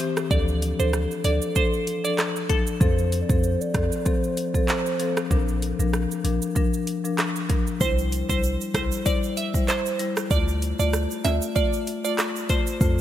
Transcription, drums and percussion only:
0.17 cross-stick, shaker
0.31 kick, shaker
0.48 shaker
0.62 closed hi-hat, shaker
0.80 shaker
0.93 cross-stick, shaker
1.11 shaker
1.24 closed hi-hat, shaker
1.42 shaker
1.56 kick, shaker
1.73 shaker
1.87 closed hi-hat, shaker
2.05 shaker
2.18 cross-stick, clap, shaker
2.36 shaker
2.49 kick, closed hi-hat, shaker
2.67 shaker
2.81 kick, shaker
2.98 shaker
3.12 closed hi-hat, shaker
3.30 kick, shaker
3.43 shaker
3.61 shaker
3.74 kick, cross-stick, closed hi-hat, shaker
3.92 shaker
4.06 kick, shaker
4.24 shaker
4.37 closed hi-hat, shaker
4.54 kick, shaker
4.68 clap, shaker
4.86 shaker
5.00 closed hi-hat, shaker
5.17 cross-stick, shaker
5.31 kick, shaker
5.48 shaker
5.62 closed hi-hat, shaker
5.80 shaker
5.93 cross-stick, shaker
6.11 shaker
6.25 closed hi-hat, shaker
6.42 shaker
6.56 kick, shaker
6.74 shaker
6.87 closed hi-hat, shaker
7.05 shaker
7.18 cross-stick, clap, shaker
7.36 shaker
7.50 kick, closed hi-hat, shaker
7.67 shaker
7.81 kick, shaker
7.98 shaker
8.12 closed hi-hat, shaker
8.29 kick, shaker
8.43 shaker
8.61 shaker
8.74 kick, cross-stick, closed hi-hat, shaker
8.92 shaker
9.06 kick, shaker
9.23 shaker
9.37 closed hi-hat, shaker
9.54 kick, shaker
9.68 clap, shaker
9.86 shaker
9.99 closed hi-hat, shaker
10.17 cross-stick, shaker
10.31 kick, shaker
10.48 shaker
10.62 closed hi-hat, shaker
10.79 shaker
10.93 cross-stick, shaker
11.11 shaker
11.25 closed hi-hat, high timbale, shaker
11.42 shaker
11.56 kick, shaker
11.73 shaker
11.87 closed hi-hat, shaker
12.05 shaker
12.18 cross-stick, clap, shaker
12.36 shaker
12.49 kick, closed hi-hat, shaker
12.67 shaker
12.81 kick, shaker

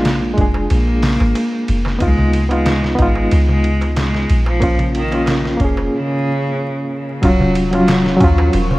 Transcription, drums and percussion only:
0.05 snare, ride, darbuka tek
0.22 darbuka tek
0.38 kick, ride
0.54 darbuka tek
0.70 ride, darbuka tek
0.88 darbuka tek
1.03 snare, open hi-hat
1.20 darbuka tek
1.35 ride, darbuka tek
1.52 darbuka tek
1.68 ride
1.85 snare, darbuka tek
2.00 kick, ride, darbuka tek
2.18 darbuka tek, darbuka dum
2.33 ride
2.51 ride, darbuka tek
2.66 snare, ride, darbuka tek
2.82 snare, darbuka tek
2.99 kick, ride
3.15 darbuka tek
3.31 ride, darbuka tek
3.48 darbuka tek, darbuka dum
3.64 ride
3.81 ride, darbuka tek
3.96 snare, ride, darbuka tek
4.14 snare, darbuka tek
4.30 ride
4.46 darbuka tek
4.61 kick, ride, darbuka tek
4.79 ride, darbuka tek, darbuka dum
4.95 ride
5.12 ride, darbuka tek
5.26 snare, ride, darbuka tek
5.44 snare, darbuka tek
5.60 kick, ride
5.77 darbuka tek
7.23 kick, ride, darbuka tek
7.40 darbuka tek, darbuka dum
7.55 ride
7.73 ride, darbuka tek
7.88 snare, ride, darbuka tek
8.05 snare, darbuka tek
8.21 kick, ride
8.38 darbuka tek
8.53 ride, darbuka tek
8.71 darbuka tek, darbuka dum

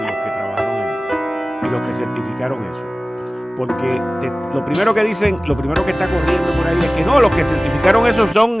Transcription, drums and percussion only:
4.73 snare
5.24 mid tom
5.50 floor tom
5.76 kick, floor tom, crash, shaker
6.03 shaker
6.54 shaker
6.80 snare, shaker
7.06 shaker
7.31 floor tom, shaker
7.58 shaker
7.83 shaker
8.09 shaker

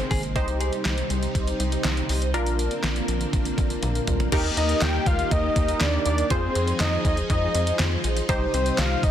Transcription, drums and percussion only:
0.11 kick, open hi-hat
0.23 closed hi-hat
0.36 kick, closed hi-hat
0.48 closed hi-hat
0.61 closed hi-hat
0.73 closed hi-hat
0.85 snare, clap, closed hi-hat
0.98 closed hi-hat
1.10 closed hi-hat
1.23 closed hi-hat
1.35 kick, closed hi-hat
1.47 closed hi-hat
1.60 closed hi-hat
1.72 closed hi-hat
1.84 snare, clap, closed hi-hat
1.97 closed hi-hat
2.09 open hi-hat
2.22 closed hi-hat
2.34 closed hi-hat
2.46 closed hi-hat
2.59 closed hi-hat
2.71 closed hi-hat
2.84 snare, clap, closed hi-hat
2.96 closed hi-hat
3.08 closed hi-hat
3.21 closed hi-hat
3.33 kick, closed hi-hat
3.45 closed hi-hat
3.58 kick, closed hi-hat
3.70 closed hi-hat
3.83 closed hi-hat, high tom
3.95 closed hi-hat
4.07 closed hi-hat, mid tom
4.20 closed hi-hat, floor tom
4.32 kick, closed hi-hat, crash
4.57 closed hi-hat
4.69 closed hi-hat
4.82 snare, clap, closed hi-hat
5.06 kick, closed hi-hat
5.19 closed hi-hat
5.31 kick, closed hi-hat
5.56 kick, closed hi-hat
5.68 closed hi-hat
5.81 snare, clap, closed hi-hat
6.06 closed hi-hat
6.18 closed hi-hat
6.30 kick, closed hi-hat
6.55 closed hi-hat
6.67 closed hi-hat
6.80 snare, clap, closed hi-hat
7.05 kick, closed hi-hat
7.17 closed hi-hat
7.30 kick, closed hi-hat
7.55 closed hi-hat
7.67 closed hi-hat
7.79 snare, clap, closed hi-hat
8.04 closed hi-hat
8.17 closed hi-hat
8.29 kick, closed hi-hat
8.54 closed hi-hat
8.66 closed hi-hat
8.78 snare, clap, closed hi-hat
9.03 kick, closed hi-hat

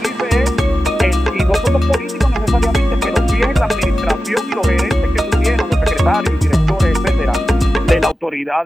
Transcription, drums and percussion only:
0.04 cross-stick, high agogo, shaker
0.31 high agogo, shaker
0.46 shaker
0.58 kick, cross-stick, high agogo, shaker
0.85 high agogo, shaker
1.00 cross-stick, shaker
1.12 high agogo, shaker
1.26 cross-stick
1.39 kick, shaker
1.54 cross-stick, high agogo, shaker
1.65 shaker
1.82 high agogo
1.93 cross-stick, shaker
2.09 shaker
2.20 kick, cross-stick, high agogo, shaker
2.47 kick, high agogo, shaker
2.63 shaker
2.75 kick, cross-stick, high agogo, shaker
3.02 high agogo, shaker
3.16 cross-stick, shaker
3.28 kick, high agogo, shaker
3.43 cross-stick
3.56 kick, shaker
3.70 cross-stick, high agogo, shaker
3.81 kick, shaker
3.98 high agogo
4.10 cross-stick, shaker
4.25 shaker
4.37 cross-stick, high agogo, shaker
4.63 high agogo, shaker
4.79 shaker
4.91 kick, cross-stick, high agogo, shaker
5.18 high agogo, shaker
5.32 cross-stick, shaker
5.45 high agogo, low woodblock, shaker
5.59 cross-stick
5.72 kick, shaker
5.86 cross-stick, high agogo, shaker
5.98 shaker
6.14 high agogo
6.26 cross-stick, shaker
6.41 shaker
6.53 kick, high agogo, low woodblock, shaker
6.80 kick, high agogo, shaker
6.95 shaker
7.07 kick, cross-stick, high agogo, shaker
7.34 high agogo, shaker
7.48 cross-stick, shaker
7.61 kick, high agogo, shaker
7.75 cross-stick
7.88 kick, shaker
8.03 cross-stick, high agogo, shaker

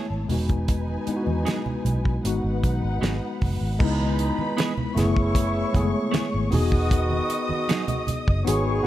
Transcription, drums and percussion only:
0.29 open hi-hat, high conga, low conga
0.49 kick, closed hi-hat
0.68 kick, closed hi-hat
0.88 high conga
1.07 closed hi-hat
1.27 high conga
1.46 snare, closed hi-hat
1.66 low conga
1.85 closed hi-hat, muted conga, low conga
2.05 kick
2.25 closed hi-hat, high conga
2.63 kick, closed hi-hat, high conga
3.03 snare, closed hi-hat, muted conga, high conga
3.42 kick, open hi-hat, muted conga, high conga, low conga
3.80 kick, crash, muted conga
4.00 high conga
4.18 closed hi-hat, muted conga
4.39 high conga
4.58 snare, closed hi-hat
4.77 low conga
4.97 snare, closed hi-hat, low conga
5.17 kick
5.35 kick, closed hi-hat, high conga
5.74 kick, closed hi-hat, muted conga, high conga
6.14 snare, closed hi-hat, muted conga, high conga
6.52 open hi-hat, muted conga, high conga, low conga
6.72 kick
6.91 kick, closed hi-hat, muted conga
7.10 high conga
7.30 closed hi-hat, muted conga
7.49 high conga
7.68 snare, closed hi-hat, muted conga
7.88 closed hi-hat, low conga
8.07 closed hi-hat, low conga
8.28 kick
8.46 closed hi-hat, muted conga, high conga

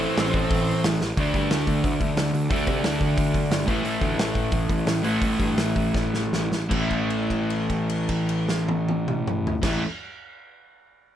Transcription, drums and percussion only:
0.17 snare, open hi-hat
0.34 kick
0.51 kick, open hi-hat
0.84 snare, open hi-hat
1.01 snare
1.17 kick, open hi-hat
1.34 kick, open hi-hat
1.51 snare, open hi-hat
1.67 kick, open hi-hat
1.84 kick, open hi-hat
2.01 kick, open hi-hat
2.17 snare, open hi-hat
2.34 open hi-hat
2.51 kick, open hi-hat
2.67 kick, open hi-hat
2.84 snare, open hi-hat
3.01 kick, open hi-hat
3.18 kick, open hi-hat
3.34 kick, open hi-hat
3.51 snare, open hi-hat
3.68 kick, open hi-hat
3.85 open hi-hat
4.01 kick, open hi-hat
4.19 snare, open hi-hat
4.35 kick, open hi-hat
4.52 kick, open hi-hat
4.69 kick, open hi-hat
4.87 snare, open hi-hat
5.04 open hi-hat
5.22 kick, open hi-hat
5.40 kick, open hi-hat
5.58 snare, open hi-hat
5.76 kick, open hi-hat
5.94 kick, snare
6.14 snare
6.33 snare
6.52 snare
6.71 kick, crash
6.91 kick, crash
7.10 crash
7.30 kick, crash
7.50 crash
7.70 kick, crash
7.90 crash
8.09 kick, crash
8.29 crash
8.49 snare
8.69 high tom
8.88 high tom
9.08 mid tom
9.27 mid tom
9.47 floor tom
9.63 kick, snare, crash

